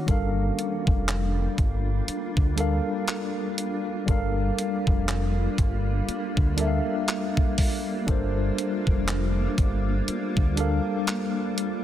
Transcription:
0.06 G1 G3 A#3 D4 F4 A4 A#4, kick, closed hi-hat
0.11 F5
0.59 closed hi-hat
0.87 F1, kick
1.08 clap, closed hi-hat
1.58 G1, kick, closed hi-hat
2.08 muted fingered electric bass stroke, closed hi-hat
2.37 D2, kick
2.56 G3 D4 A4 A#4, closed hi-hat
2.60 F5
3.08 clap, closed hi-hat
3.58 closed hi-hat
4.06 G1 G3 D4 A4 A#4, kick, closed hi-hat
4.11 F5
4.59 closed hi-hat
4.87 F1, kick
5.08 clap, closed hi-hat
5.58 G1, kick, closed hi-hat
6.08 muted fingered electric bass stroke, closed hi-hat
6.37 D2, kick
6.56 G3 D4 A4 A#4, closed hi-hat
6.61 E5
6.67 F5
7.08 clap, closed hi-hat
7.37 kick
7.58 kick, open hi-hat
8.06 G1 G3 D4 A4 A#4, kick, closed hi-hat
8.11 C5
8.58 closed hi-hat
8.87 F1, kick
9.08 clap, closed hi-hat
9.58 G1, kick, closed hi-hat
10.08 muted fingered electric bass stroke, closed hi-hat
10.37 D2, kick
10.56 G3 D4 A4 A#4, closed hi-hat
10.60 F5
11.07 clap, closed hi-hat
11.58 closed hi-hat

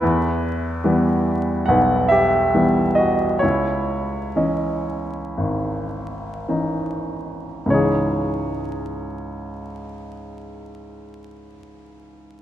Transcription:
Already playing: E4 B4
0.03 E2
0.84 E3 G3 B3
1.66 B1 B4 F#5
2.08 G4 E5
2.54 E3 G3 B3
2.95 F#4 D#5
3.39 C#2 E4 C#5
4.36 E3 C#4 D#5
5.37 G#1
6.48 E3 C#4 D#4
7.66 C#2 G#2 C#3
7.70 E3 D#4 G#4 C#5

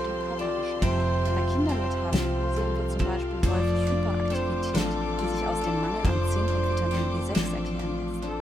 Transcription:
Already playing: C2 F3 G3 C4 F4 G4 A4 C5 F5 A5 C6
0.39 C4 F4 G4 A4 D5, ride
0.81 F1 C3 F3 G3 C4 G4 A4 C5, kick, ride
1.25 F4, ride
1.68 G3 C4 G4 A4, ride
1.74 C5
2.12 C2 F3 G3 C4 F4 G4 A4, snare, ride
2.18 C5
2.56 A4, ride
2.99 C4 F4 G4 A4, kick, ride
3.41 F1 F3 A3 D4 A4 C6 D6, kick, ride
3.45 F3 C5 D5
3.87 D4, ride
4.30 A3 C4 D4 A4 C5, ride
4.35 C5
4.73 A1 F3 A3 D4 A4 C5, snare, ride
5.18 F4, ride
5.61 D4 A4 C5, ride
6.05 F1 F3 A3 D4 A4 C5, kick, ride
6.48 D4, ride
6.91 A3 C4 D4 A4 C5, snare, ride
7.35 A1 F3 A3 D4 A4 C5, snare, ride
7.79 F4, ride
8.22 D4 A4 C5, ride
8.28 A4

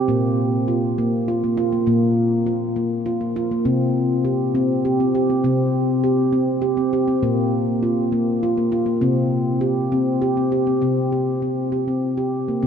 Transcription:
0.08 A#2 A#3
0.68 F4
0.98 A#3
1.28 F4
1.44 A#3
1.57 F4
1.72 A#3
1.86 A#2 A#3
2.46 F4
2.76 A#3
3.06 F4
3.21 A#3
3.36 F4
3.51 A#3
3.65 C3 C4
4.24 G4
4.55 C4
4.85 G4
5.00 C4
5.15 G4
5.30 C4
5.44 C3 C4
6.04 G4
6.32 C4
6.62 G4
6.77 C4
6.93 G4
7.08 C4
7.22 A#2 A#3
7.83 F4
8.12 A#3
8.43 F4
8.57 A#3
8.72 F4
8.86 A#3
9.01 C3 C4
9.61 G4
9.92 C4
10.22 G4
10.37 C4
10.52 G4
10.67 C4
10.82 C3 C4
11.12 G4
11.42 C4
11.72 G4
11.88 C4
12.17 G4
12.48 A#3
12.62 C3 C4

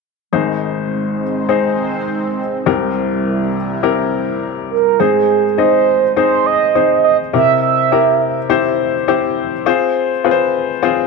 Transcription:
0.32 G#1 G#2 G#3 C4 D#4 G#4 C5
1.49 C4 D#4 G#4 C5
2.66 C2 C3 G3 C4 E4 G4 A#4
3.83 C4 E4 G4 A#4
4.71 A#4
5.00 G#2 C4 D#4 G#4 C5
5.58 C4 D#4 G#4 C5 D#5
6.17 C4 D#4 G#4 C5
6.46 D#5
6.75 C4 D#4 G#4 C5
7.04 D#5
7.33 C3 C4 E4 G4 A#4 E5
7.62 E5
7.92 C4 E4 G4 A#4
8.50 C4 E4 G4 C5
9.08 C4 E4 G4 C5
9.66 C4 F4 G#4 C5
10.24 C4 F4 G#4 B4
10.31 C5
10.83 C4 F4 G#4 C5

